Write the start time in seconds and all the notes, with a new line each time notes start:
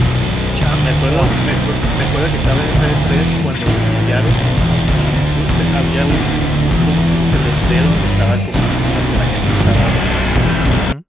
0.01 B0 B1, kick, open hi-hat
0.61 D1 D2, kick, open hi-hat
1.23 B0 B1, kick, snare, open hi-hat
1.83 D1 D2, kick, open hi-hat
2.44 B0 B1, kick, open hi-hat
2.75 D1 D2, kick
3.05 E1 E2, open hi-hat
3.66 A1 A2, kick, snare, open hi-hat
4.27 B0 B1, kick, open hi-hat
4.57 E1 E2, kick
4.87 D1 D2, kick, open hi-hat
5.48 E1 E2, kick, open hi-hat
6.10 D1 D2, kick, snare, open hi-hat
6.71 E1 E2, kick, open hi-hat
7.32 D1 D2, kick, open hi-hat
7.63 E1 E2, kick
7.93 G1 G2, open hi-hat
8.54 B0 B1, kick, snare, open hi-hat
8.86 snare
9.14 D1 D2, kick, open hi-hat
9.45 G1 G2, snare
9.60 floor tom
9.74 B0 B1, kick, crash
10.05 ride
10.36 E1 E2, kick, ride
10.65 B0 B1, kick, ride